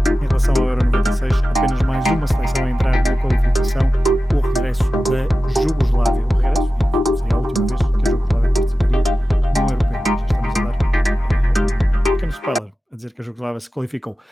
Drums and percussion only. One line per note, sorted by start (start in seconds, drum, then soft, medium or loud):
0.05 closed hi-hat medium
0.30 kick loud
0.55 closed hi-hat medium
0.80 kick loud
1.05 closed hi-hat medium
1.30 kick loud
1.55 closed hi-hat medium
1.68 closed hi-hat soft
1.80 kick loud
2.05 closed hi-hat medium
2.30 kick loud
2.55 closed hi-hat medium
2.80 kick loud
3.05 closed hi-hat medium
3.30 kick loud
3.55 closed hi-hat medium
3.68 closed hi-hat soft
3.80 kick loud
4.05 closed hi-hat medium
4.30 kick loud
4.55 closed hi-hat medium
4.80 kick loud
5.05 closed hi-hat medium
5.31 kick loud
5.55 closed hi-hat medium
5.68 closed hi-hat soft
5.81 kick loud
6.06 closed hi-hat medium
6.31 kick loud
6.56 closed hi-hat medium
6.81 kick loud
7.06 closed hi-hat medium
7.31 kick loud
7.56 closed hi-hat medium
7.68 closed hi-hat soft
7.81 kick loud
8.05 closed hi-hat medium
8.30 kick loud
8.55 closed hi-hat medium
8.80 kick loud
9.05 closed hi-hat medium
9.30 kick loud
9.55 closed hi-hat medium
9.68 closed hi-hat soft
9.80 kick loud
10.05 closed hi-hat medium
10.30 kick loud
10.55 closed hi-hat medium
10.80 kick loud
11.05 closed hi-hat medium
11.30 kick loud
11.55 closed hi-hat medium
11.68 closed hi-hat soft
11.80 kick loud
12.05 closed hi-hat medium
12.55 closed hi-hat medium